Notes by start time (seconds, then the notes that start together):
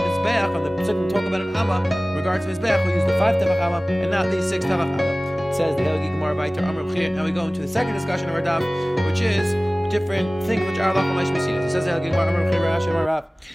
Already playing: F#2 F#3
0.00 B4
0.41 F#4
0.78 F#3
1.15 A#4
1.54 F#2 B4
1.85 C#5
1.91 D#5
2.33 D#4
2.70 F#2 C#5
3.08 A#4
3.46 C#5
3.88 F#3
4.24 A#4
4.61 C#3 A#4
4.99 C#5
5.38 G#4
5.78 F#2 F#4
6.58 F#3
6.97 F#3
7.76 C#3 A#4
8.17 C#5
8.59 F#4 B4
8.97 F#2 A#4
9.38 G#4
10.17 F#3
10.57 F#4
10.95 C#3 A#4
11.35 D#5
11.74 F#4
12.11 F#2 C#5
12.52 B4
12.90 F#4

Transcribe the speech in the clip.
Mizbeach, on the Psukim talk about an Amma, regards to Mizbeach, we'll use the five Tefach Amma and not the six Tefach Amma. It says the Helgi Gemara Vayter Amr Now we go into the second discussion of our daf, which is different things which are Allah Mash Misina. So it says the Helgi Gemara Amr Rashi Amar Rav.